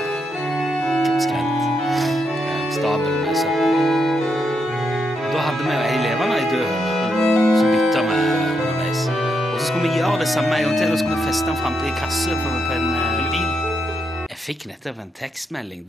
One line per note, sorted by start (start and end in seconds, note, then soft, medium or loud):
0.00 0.34 E3 medium
0.00 0.34 G#4 medium
0.00 0.37 E5 medium
0.00 0.33 A5 medium
0.34 0.82 D3 medium
0.34 0.82 F#4 medium
0.34 1.32 F#5 medium
0.34 1.29 A5 medium
0.83 1.32 C#3 medium
0.83 1.30 E4 medium
1.30 1.78 B2 medium
1.30 1.80 D4 medium
1.30 1.79 G#5 medium
1.30 1.80 B5 medium
1.78 2.26 C#3 medium
1.78 2.27 E4 medium
1.78 2.02 F#5 medium
1.78 3.24 A5 medium
2.03 2.27 E5 medium
2.27 3.22 D3 medium
2.27 2.77 F#4 medium
2.27 2.75 D5 medium
2.76 3.26 A4 medium
2.76 2.84 C#5 medium
3.00 3.25 B4 medium
3.23 3.74 E3 medium
3.23 4.21 E4 medium
3.23 3.48 G#4 medium
3.23 4.20 G#5 medium
3.48 3.74 A4 medium
3.72 4.22 D3 medium
3.72 4.22 B4 medium
4.21 4.69 C#3 medium
4.21 5.16 F#4 medium
4.21 4.69 A4 medium
4.21 5.16 F#5 medium
4.69 5.17 B2 medium
4.69 5.17 G#4 medium
5.17 5.67 C#3 medium
5.17 5.67 E4 medium
5.17 7.08 G#4 loud
5.17 7.08 E5 medium
5.66 6.15 D3 medium
5.66 6.14 F#4 medium
6.14 6.64 E3 medium
6.14 6.62 G#4 medium
6.62 7.10 F#3 medium
6.62 7.13 B4 medium
7.11 7.61 A3 medium
7.11 9.03 E4 loud
7.11 8.07 C5 medium
7.11 7.38 E5 loud
7.36 7.62 F#5 medium
7.60 8.10 E3 medium
7.60 8.08 G5 medium
8.08 8.59 D3 medium
8.08 8.35 A4 medium
8.08 8.57 F#5 medium
8.33 8.57 B4 medium
8.58 9.08 C3 medium
8.58 8.66 C5 medium
8.58 9.06 E5 medium
8.83 9.09 A4 medium
9.07 9.55 B2 medium
9.07 9.57 G4 medium
9.07 10.05 B4 medium
9.07 9.55 D5 medium
9.56 10.07 C3 medium
9.56 9.82 F#4 medium
9.56 10.05 E5 medium
9.80 10.07 E4 medium
10.05 10.57 B2 medium
10.05 11.07 D#4 medium
10.05 11.09 D#5 medium
10.05 10.57 F#5 medium
10.56 11.07 A2 medium
10.56 11.07 A5 medium
11.07 14.27 E2 medium
11.07 11.60 E4 medium
11.07 14.27 G5 medium
11.07 11.16 E6 medium
11.14 11.23 D6 medium
11.22 14.27 E6 medium
11.59 11.86 F#4 medium
11.84 12.09 G4 medium
12.09 12.17 E4 medium
12.35 12.60 D4 medium
12.61 12.88 E4 medium
12.86 13.13 F#4 medium
13.12 13.62 G4 medium
13.63 13.71 A4 medium
13.88 13.96 G4 medium
14.14 14.27 F#4 medium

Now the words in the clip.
eh, skrent. En stabel med søppel. Og da hadde vi ei levende ei død høne. Så bytta vi eh, underveis. Og så skulle vi gjøre det samme en gang til. Da skulle vi feste den frampå i kasse på, på en uh, Bil. Jeg fikk nettopp en tekstmelding.